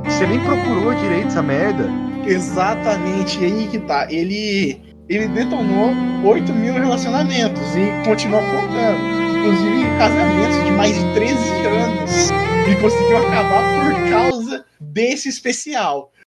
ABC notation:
X:1
M:6/8
L:1/16
Q:3/8=52
K:Ddor
V:1 name="Cello"
D E F E D2 C3 B, C2 | D6 z6 | B,6 C6 | D4 G2 E6 |
D6 _E6 | F G A c _B2 G4 F2 |]
V:2 name="Harp" clef=bass
[C,,G,CG] G,, G, C D E D C D E C G, | [D,,F,B,D]12 | D,,2 F,2 G,2 F,2 A,2 F,2 | C,,2 G,2 A,2 G,2 _B,2 G,2 |
[F,,,F,,]2 F,2 G,2 F,2 _A,2 F,2 | [_E,,,_E,,]2 F,2 G,2 F,2 G,2 F,2 |]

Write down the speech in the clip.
Você nem procurou direito essa merda. Exatamente, e aí que tá. Ele, ele detonou 8 mil relacionamentos e continuou contando. Inclusive casamentos de mais de 13 anos. Ele conseguiu acabar por causa desse especial.